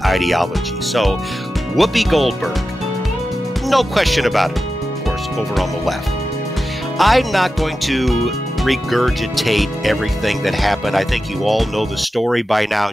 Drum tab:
HH |xxxx-xxxxxxx-xox|xxxx-xxxxxxx-xox|xxxx-xxxxxxx-xox|xxxx-xxxxxxx-xox|
CP |----x-------x---|----x-------x---|----x-------x---|----x-------x---|
SD |----o--o----o---|----o-------o---|----o--o----o---|----o--o----o---|
BD |o---o---o---o---|o---o---o---o---|o---o---o---o---|o---o---o---o---|

HH |xxxx-xxxxxxx-xox|xxxx-xxxxxxx-xox|
CP |----x-------x---|----x-------x---|
SD |----o-------o---|----o--o----o---|
BD |o---o---o---o---|o---o---o---o---|